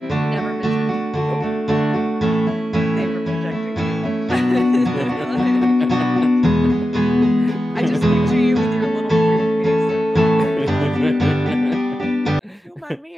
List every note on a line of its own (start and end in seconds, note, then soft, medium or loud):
0.00 0.10 G3 soft
0.10 0.35 D3 medium
0.10 0.36 A3 medium
0.10 0.36 D4 medium
0.10 0.36 F#4 medium
0.37 0.62 A3 soft
0.37 0.62 D4 soft
0.37 0.62 F#4 medium
0.63 0.89 D3 medium
0.63 0.89 A3 medium
0.63 0.89 D4 medium
0.63 0.87 F#4 medium
0.89 1.13 A3 soft
0.89 1.14 D4 soft
0.89 1.15 F#4 medium
1.14 1.40 D3 medium
1.14 1.41 A3 medium
1.14 1.41 D4 medium
1.14 1.39 F#4 medium
1.40 1.67 A3 soft
1.40 1.68 D4 soft
1.40 1.67 F#4 soft
1.68 1.94 D3 medium
1.68 1.94 A3 medium
1.68 1.94 D4 medium
1.68 1.92 F#4 medium
1.94 2.20 A3 soft
1.94 2.21 D4 medium
1.94 2.20 F#4 soft
2.21 2.47 A2 medium
2.21 2.47 E3 medium
2.21 2.47 A3 medium
2.21 2.47 C#4 medium
2.21 2.45 E4 medium
2.47 2.72 A3 soft
2.47 2.73 C#4 soft
2.47 2.73 E4 soft
2.73 3.00 A2 medium
2.73 3.00 E3 medium
2.73 3.00 A3 medium
2.73 3.00 C#4 medium
2.73 2.98 E4 medium
2.99 3.25 A3 soft
2.99 3.26 C#4 soft
2.99 3.26 E4 soft
3.26 3.53 E3 medium
3.26 3.53 A3 medium
3.26 3.51 C#4 medium
3.26 3.50 E4 medium
3.51 3.77 A3 soft
3.51 3.77 C#4 soft
3.51 3.77 E4 medium
3.76 4.04 A2 medium
3.76 4.04 E3 medium
3.76 4.04 A3 medium
3.76 4.03 C#4 medium
3.76 4.02 E4 medium
4.03 4.29 A3 soft
4.03 4.30 C#4 soft
4.03 4.30 E4 medium
4.29 4.57 B2 medium
4.29 4.58 F#3 medium
4.29 4.57 B3 medium
4.29 4.57 D4 medium
4.29 4.55 F#4 medium
4.56 4.85 B3 soft
4.56 4.85 D4 soft
4.56 4.84 F#4 medium
4.85 5.12 B2 medium
4.85 5.11 F#3 medium
4.85 5.10 B3 medium
4.85 5.09 D4 medium
4.85 5.08 F#4 medium
5.09 5.37 B3 soft
5.09 5.37 D4 soft
5.09 5.36 F#4 medium
5.37 5.64 F#3 medium
5.37 5.62 B3 medium
5.37 5.62 D4 medium
5.37 5.60 F#4 medium
5.61 5.89 B3 soft
5.61 5.90 D4 soft
5.61 5.89 F#4 medium
5.89 6.16 B2 medium
5.89 6.17 F#3 medium
5.89 6.17 B3 medium
5.89 6.16 D4 medium
5.89 6.15 F#4 medium
6.16 6.43 B3 soft
6.16 6.44 D4 soft
6.16 6.43 F#4 soft
6.43 6.70 E2 medium
6.43 6.69 B2 medium
6.43 6.70 E3 medium
6.43 6.70 G#3 medium
6.43 6.70 B3 medium
6.43 6.69 G#4 medium
6.70 6.93 E3 soft
6.70 6.93 G#3 soft
6.70 6.94 B3 medium
6.70 6.95 G#4 medium
6.93 7.21 E2 medium
6.93 7.21 B2 medium
6.93 7.22 E3 medium
6.93 7.22 G#3 medium
6.93 7.22 B3 medium
6.93 7.21 G#4 medium
7.22 7.47 E3 soft
7.22 7.48 G#3 soft
7.22 7.48 B3 medium
7.22 7.49 G#4 medium
7.48 7.75 E3 medium
7.48 7.75 G#3 medium
7.48 7.76 B3 medium
7.48 7.74 G#4 medium
7.75 8.01 E3 soft
7.75 8.01 G#3 soft
7.75 8.02 B3 medium
7.75 8.02 G#4 medium
8.01 8.28 E2 medium
8.01 8.28 B2 medium
8.01 8.29 E3 medium
8.01 8.29 G#3 medium
8.01 8.28 B3 medium
8.01 8.26 G#4 loud
8.28 8.55 E3 soft
8.28 8.55 G#3 medium
8.28 8.55 B3 medium
8.28 8.54 G#4 medium
8.55 8.81 A2 medium
8.55 8.82 E3 medium
8.55 8.82 A3 medium
8.55 8.82 C#4 medium
8.55 8.81 A4 medium
8.82 9.09 A3 soft
8.82 9.09 C#4 soft
8.82 9.08 A4 medium
9.09 9.35 A2 medium
9.09 9.35 E3 medium
9.09 9.35 A3 medium
9.09 9.35 C#4 medium
9.09 9.35 A4 medium
9.37 9.63 A3 soft
9.37 9.63 C#4 soft
9.37 9.62 A4 soft
9.64 9.89 E3 medium
9.64 9.89 A3 medium
9.64 9.88 C#4 medium
9.64 9.88 A4 medium
9.89 10.15 A3 soft
9.89 10.15 C#4 medium
9.89 10.15 A4 medium
10.15 10.41 A2 medium
10.15 10.41 E3 medium
10.15 10.42 A3 medium
10.15 10.41 C#4 loud
10.15 10.39 A4 medium
10.40 10.67 A3 soft
10.40 10.67 C#4 medium
10.40 10.67 A4 medium
10.66 10.93 G2 medium
10.66 10.94 D3 medium
10.66 10.94 G3 medium
10.66 10.94 B3 medium
10.66 10.94 D4 medium
10.66 10.92 G4 medium
10.93 11.20 G3 soft
10.93 11.20 B3 soft
10.93 11.21 D4 medium
10.93 11.20 G4 medium
11.20 11.46 G2 medium
11.20 11.46 D3 medium
11.20 11.47 G3 medium
11.20 11.46 B3 medium
11.20 11.46 D4 medium
11.20 11.45 G4 medium
11.46 11.71 G3 soft
11.46 11.71 B3 soft
11.46 11.71 D4 soft
11.46 11.72 G4 medium
11.72 11.99 G3 medium
11.72 11.99 B3 medium
11.72 11.99 D4 medium
11.72 11.98 G4 medium
12.00 12.25 G3 soft
12.00 12.25 B3 soft
12.00 12.26 D4 medium
12.00 12.26 G4 medium
12.25 12.39 G2 medium
12.25 12.39 D3 medium
12.25 12.39 G3 medium
12.25 12.39 B3 medium
12.25 12.39 D4 medium
12.25 12.39 G4 loud